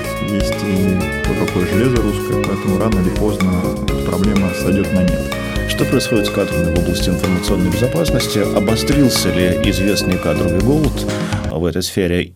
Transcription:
<<
  \new Staff \with { instrumentName = "Lead electric guitar" } { \time 4/4 \key aes \mixolydian \tempo 4 = 125 des''4 aes'4 a'8 aes'8 aes'8 ges'8~ | ges'2~ ges'8 r4. | aes'4 c''4 des''4 ees''4 | c''8 c''2~ c''8 ees'4 |
des''4 aes'4 a'8 des''8 des''4 | c''2 r2 | }
  \new Staff \with { instrumentName = "FM electric piano" } { \time 4/4 \key aes \mixolydian <a ees' ges' des''>8 r16 <a ees' ges' des''>8. <a ees' ges' ees''>8 <a ees' ges' des''>8. <a ees' ges' des''>8. <a ees' ges' des''>8 | <aes ees' ges' c''>8. <aes ees' ges' c''>8. <aes ees' ges' c''>8 <aes ees' ges' bes'>8. <aes ees' ges' c''>8. <aes ees' ges' c''>8 | <aes des' f' des''>8. <aes des' f' bes'>8. <aes des' f' des''>8 <aes des' f' des''>8. <aes des' f' des''>8. <aes ees' ges' c''>8~ | <aes ees' ges' c''>8 r16 <aes ees' ges' aes'>8. <aes ees' ges' c''>8 <aes ees' ges' aes'>8. <aes ees' ges' c''>8. <a ees' ges' des''>8~ |
<a ees' ges' des''>8 r16 <a ees' ges' des''>8. <a ees' ges' des''>8 <a ees' ges' des''>8. <a ees' ges' des''>8. <a ees' ges' des''>8 | <aes ees' ges' c''>8. <aes ees' ges' c''>8. <aes ees' ges' c''>8 <aes ees' ges' c''>8. <aes ees' ges' c''>8. r8 | }
  \new Staff \with { instrumentName = "FM electric piano" } { \time 4/4 \key aes \mixolydian a,4 r2. | aes,4. r4 ees''8 aes''4 | des4. r2 aes,8~ | aes,4 r2 r8 a,8~ |
a,4 r2. | aes,4. r4. <ges' ees''>8 <c'' aes''>8 | }
  \new Staff \with { instrumentName = "Fingered electric bass" } { \clef bass \time 4/4 \key aes \mixolydian a,,8 r16 a,,8 r16 a,,8 des,8 a,,8 aes,,8 g,,8 | aes,,8 r16 aes,,8 r16 aes,,8 r16 bes,,16 aes,,16 aes,,16 r16 f,16 ces,16 c,16 | des,8 r16 des,8 r16 des,8 ees,8 des,8 bes,,8 aes,,8 | aes,,8 r16 aes,,8 r16 ees,8 c,8 c,8 aes,16 r16 a,,16 aes,,16 |
a,,8 r16 a,,8 r16 a,,8 des,8 a,,8 a,,8 g,,8 | aes,,8 r16 aes,,8 r16 aes,,8 bes,,8 aes,,8 aes,16 r16 aes,,16 g,,16 | }
  \new DrumStaff \with { instrumentName = "Drums" } \drummode { \time 4/4 hh16 hh16 hh16 <hh bd>16 <hh ss>16 hh16 hh16 hh16 hh16 hh16 <hh bd>16 hh16 <hh ss>16 hh16 hh16 hh16 | <hh bd>16 hh16 hh16 hh16 <hh ss>16 hh16 hh16 hh16 <hh bd>16 hh16 <hh bd>16 hh16 <hh ss>16 hh16 hh16 hh16 | <hh bd>16 hh16 hh16 <hh bd>16 <hh ss>16 hh16 hh16 hh16 hh16 hh16 <hh bd>16 hh16 <hh ss>16 hh16 <hh bd>16 hh16 | hh16 hh16 hh16 hh16 <hh ss>16 hh16 hh16 hh16 <hh bd>16 hh16 <hh bd>16 hh16 <hh ss>16 hh16 <hh bd>16 hh16 |
hh16 hh16 hh16 <hh bd>16 <hh ss>16 hh16 hh16 hh16 hh16 hh16 <hh bd>16 hh16 <hh ss>16 hh16 hh16 hh16 | <hh bd>16 hh16 hh16 hh16 <hh ss>16 hh16 hh16 hh16 <hh bd>16 hh16 <hh bd>16 hh16 sn16 tommh16 toml16 tomfh16 | }
>>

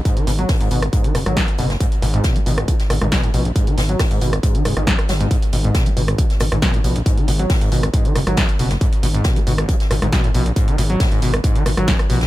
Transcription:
<<
  \new Staff \with { instrumentName = "Acid bass" } { \clef bass \time 4/4 \key gis \minor \tempo 4 = 137 gis,16 dis16 b,16 fis16 gis,16 gis,16 b,16 gis,,16 gis,16 dis16 b,16 fis16 gis,16 r16 b,16 gis,,16 | gis,16 r16 b,16 gis,16 b,16 b16 b,16 gis,,16 gis16 r16 b,16 gis,16 b,16 gis,16 b,16 gis,,16 | gis,16 dis16 b,16 fis16 gis,16 gis,16 b,16 gis,,16 gis,16 dis16 gis,16 dis16 gis,16 r16 fis16 gis,16 | r8 b,16 gis,16 b,16 b16 b,16 gis,,16 gis16 r16 b,16 gis,16 b,16 gis,16 b,16 gis,,16 |
gis,16 dis16 b,16 fis16 gis,16 gis,16 b,16 gis,,16 gis,16 dis16 b,16 fis16 gis,16 r16 b,16 gis,,16 | gis,16 r16 b,16 gis,16 b,16 b16 b,16 gis,,16 gis16 r16 b,16 gis,16 b,16 gis,16 b,16 gis,,16 | gis,16 dis16 b,16 fis16 gis,16 gis,16 b,16 gis,,16 gis,16 dis16 b,16 fis16 gis,16 r16 b,16 gis,,16 | }
  \new Staff \with { instrumentName = "Analog synth bass" } { \clef bass \time 4/4 \key gis \minor r8 gis,,8 r8 gis,,8 r8 fis,,16 gis,,8 r16 fis,,8 | r8 gis,,8 r8 gis,,8 r8 gis,,16 gis,,8 r16 ais,,8 | r8 gis,,8 r8 gis,,8 r8 fis,,16 gis,,8 r16 gis,,8 | r8 gis,,8 r8 gis,,8 r8 gis,,16 gis,,8 r16 ais,,8 |
r8 gis,,8 r8 gis,,8 r8 fis,,16 gis,,8 r16 fis,,8 | r8 gis,,8 r8 gis,,8 r8 gis,,16 gis,,8 r16 ais,,8 | r8 gis,,8 r8 gis,,8 r8 gis,,16 gis,,8 r16 ais,,8 | }
  \new DrumStaff \with { instrumentName = "Drums" } \drummode { \time 4/4 <hh bd>16 hh16 <hh hho>16 hh16 <hh hho bd sn>16 hh16 <hh hho>16 <hh ss>16 <hh bd>16 hh16 <hh hho ss>16 <hh ss>16 <hh bd sn>16 hh16 <hh hho>16 <hh sn>16 | <hh bd>16 hh16 <hh hho>16 hh16 <hh bd sn>16 hh16 <hh hho>16 <hh ss>16 <hh bd>16 <hh sn>16 <hh hho ss>16 <hh ss>16 <hh bd sn>16 hh16 <hh hho>16 hh16 | <hh bd>16 hh16 <hh hho sn>16 hh16 <hh hho bd ss sn>16 hh16 <hh hho>16 <hh ss>16 <hh bd>16 hh16 <hh hho ss>16 <hh ss>16 <hh bd sn>16 <hh ss>16 <hh hho sn>16 hh16 | <hh bd>16 hh16 <hh hho>16 hh16 <hh bd sn>16 hh16 <hh hho>16 <hh ss>16 <hh bd>16 <hh sn>16 <hh hho ss>16 <hh ss>16 <hh bd sn>16 hh16 <hh hho>16 hh16 |
<hh bd>16 hh16 <hh hho>16 hh16 <hh hho bd sn>16 hh16 <hh hho>16 <hh ss>16 <hh bd>16 hh16 <hh hho ss>16 <hh ss>16 <hh bd sn>16 hh16 <hh hho>16 <hh sn>16 | <hh bd>16 hh16 <hh hho>16 hh16 <hh bd sn>16 hh16 <hh hho>16 <hh ss>16 <hh bd>16 <hh sn>16 <hh hho ss>16 <hh ss>16 <hh bd sn>16 hh16 <hh hho>16 hh16 | <hh bd>16 hh16 <hh hho>16 hh16 <hh hho bd sn>16 hh16 <hh hho>16 <hh ss>16 <hh bd>16 hh16 <hh hho ss>16 <hh ss>16 <hh bd sn>16 <hh ss>16 <hh hho>16 <hh sn>16 | }
>>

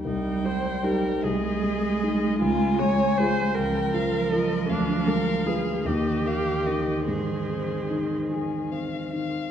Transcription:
<<
  \new Staff \with { instrumentName = "Violin" } { \time 6/8 \key aes \major \tempo 4. = 51 g''4. ees''4. | aes''4. g''8 f''8 ees''8 | f''4. ees''8 f''8 ees''8 | c''4. aes'8 f''8 f''8 | }
  \new Staff \with { instrumentName = "Viola" } { \time 6/8 \key aes \major ees'8 c''8 bes'8 aes'4. | f'8 des''8 c''8 bes'4. | d'8 bes'8 aes'8 g'4. | aes'4. r4. | }
  \new Staff \with { instrumentName = "Grand piano" } { \time 6/8 \key aes \major c,8 c'8 <ees' g'>8 c,8 aes8 <ees' aes'>8 | des,8 aes8 <f' aes'>8 des,8 f8 <f' bes'>8 | d,8 aes8 <f' b'>8 ees,8 bes8 <ees' bes'>8 | aes,8 c'8 ees'8 aes'8 c'8 ees8 | }
  \new Staff \with { instrumentName = "Cello" } { \clef bass \time 6/8 \key aes \major g4. aes4.~ | aes4. f4.~ | f4. ees4.~ | ees2~ ees8. r16 | }
>>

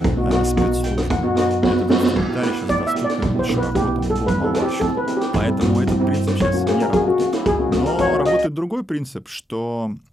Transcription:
<<
  \new Staff \with { instrumentName = "Steel pan" } { \time 4/4 \key b \phrygian \tempo 4 = 113 fis''2. r4 | \key c \lydian r8 b'8 \tuplet 3/2 { d''8 e''8 d''8~ d''8 c''8 b'8 g'4 a'8 } | \tuplet 3/2 { b'8 a'8 g'8 a'8 b'8 g'8 } e'4. r8 | cis''8. ais'16 gis'16 fis'8 e'16 gis'8. ais'16 cis''8 dis''8 | }
  \new Staff \with { instrumentName = "Steel pan" } { \time 4/4 \key b \phrygian << { r4. g''8 fis''8 dis''8 b'8 a'8 | \key c \lydian r1 | r1 | r1 | } \\ { r16 <b dis' fis'>16 <b dis' fis'>16 r16 <b dis' fis'>8. r8 <b dis' fis'>16 <b dis' fis'>16 r16 <b dis' fis'>16 r16 <b dis' fis'>8 | r16 <b e' g'>16 <b e' g'>16 r16 <b e' g'>16 r16 <b e' g'>8 r16 <b e' g'>16 <b e' g'>16 r16 <b e' g'>16 <b e' g'>8 r16 | r16 <c' e' g'>16 <c' e' a'>16 r16 <c' e' a'>16 r16 <c' e' g'>8 r16 <c' e' a'>16 <c' e' fis'>16 r16 <c' e' g'>16 <c' e' g'>8 r16 | r16 <ais cis' fis'>16 <ais cis' gis'>16 r16 <ais cis' fis'>16 r16 <ais cis' fis'>8 r16 <ais cis' fis'>16 <ais cis' fis'>16 r16 <ais cis' fis'>16 <ais cis' fis'>8 r16 | } >> }
  \new Staff \with { instrumentName = "Upright bass" } { \clef bass \time 4/4 \key b \phrygian b,,2 fis,2 | \key c \lydian e,8 r4. b,,8 b,,4. | e,8 r4. g,8 g,4. | fis,8 r4. cis,8 cis,4. | }
  \new DrumStaff \with { instrumentName = "Drums" } \drummode { \time 4/4 <hh bd>8 <hh ss>16 hh16 <hh bd>8 hh16 <hh ss>16 <hh bd>8 <hh ss>16 hh16 <bd sn>8 sn16 sn16 | <cymc bd>8 <hh ss>16 hh16 <hh bd>8 hh16 <hh ss>16 <hh bd>8 <hh ss>16 hh16 <hh bd>8 hh16 hh16 | <hh bd>8 <hh ss>16 hh16 <hh bd>8 hh16 <hh ss>16 <hh bd>8 <hh ss>16 hh16 <hh bd>8 hh16 <hh ss>16 | <hh bd>8 <hh ss>16 hh16 <hh bd>8 hh16 <hh ss>16 <hh bd>8 <hh ss>16 hh16 <hh bd>8 hh16 hh16 | }
>>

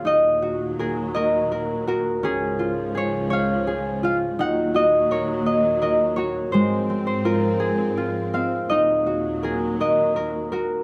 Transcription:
<<
  \new Staff \with { instrumentName = "Harp" } { \time 6/8 \key ees \dorian \tempo 4. = 56 << { ees''4 aes'8 bes'4 bes'8 | aes'4 des''8 f''4 f''8 | ges''8 ees''8 des''8 r8 ees''8 des''8 | c''8. c''16 bes'8 aes'4 f''8 |
ees''4 aes'8 bes'4 bes'8 | } \\ { ees'8 ges'8 bes'8 ees''8 bes'8 ges'8 | des'8 f'8 aes'8 des''8 aes'8 f'8 | ees'8 ges'8 bes'8 ees''8 bes'8 ges'8 | aes8 c'8 f'4 f'8 c'8 |
ees'8 ges'8 bes'8 ees''8 bes'8 ges'8 | } >> }
  \new Staff \with { instrumentName = "String section" } { \clef bass \time 6/8 \key ees \dorian <ees, bes, ges>2. | <des, aes, f>2. | <ees, bes, ges>2. | <aes, f c'>2. |
<ees, bes, ges>2. | }
>>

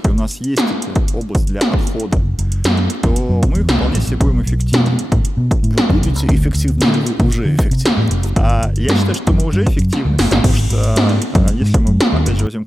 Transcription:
<<
  \new Staff \with { instrumentName = "Fingered electric bass" } { \clef bass \time 4/4 \key gis \phrygian \tempo 4 = 116 r1 | fis,,8 fis,,8 fis,8 r16 e,16 r16 fis,16 r16 e,16 c,16 c,16 a,,16 ais,,16 | b,,8 b,,8 b,8 r16 a,16 r16 b,16 r16 a,16 r16 fis,16 bis,,16 cis,16 | d,8 d,8 d8 r16 c16 r16 d16 r16 c16 r16 a,16 eis,,16 fis,,16 |
g,,8 g,,8 g,8 r16 fis,16 r16 g,16 r16 fis,16 r16 d,16 fis,,16 g,,16 | gis,,8 gis,,8 gis,8 r16 fis,16 r16 gis,16 r16 fis,16 r16 dis,16 fis,,16 g,,16 | }
  \new DrumStaff \with { instrumentName = "Drums" } \drummode { \time 4/4 <hh bd>16 hh16 hh16 hh16 <hh sn>16 sn16 hh16 <hh bd>16 hh16 hh16 <hh bd>16 hh16 <hh sn>16 bd16 hh16 hh16 | <hh bd>8 hh16 hh16 <hh sn>16 <hh sn>16 hh16 <hh bd>16 hh8 <hh bd>16 hh16 <hh sn>8 hh16 hh16 | <hh bd>8 hh16 hh16 <hh sn>16 <hh sn>16 hh16 <hh bd>16 hh8 <hh bd>16 hh16 <hh sn>16 bd16 hh16 hh16 | <hh bd>8 hh16 hh16 <hh sn>16 <hh sn>16 hh16 <hh bd>16 hh8 <hh bd>16 hh16 <hh sn>8 hh16 hh16 |
<hh bd>16 hh16 hh16 hh16 <hh sn>16 sn16 hh16 <hh bd>16 hh16 hh16 <hh bd>16 hh16 <hh sn>8 <hho sn>16 <hh sn>16 | <cymc hh bd>8 hh16 hh16 <hh sn>16 <hh sn>16 hh16 <hh bd>16 hh8 <hh bd>16 hh16 <hh sn>8 hh16 hh16 | }
>>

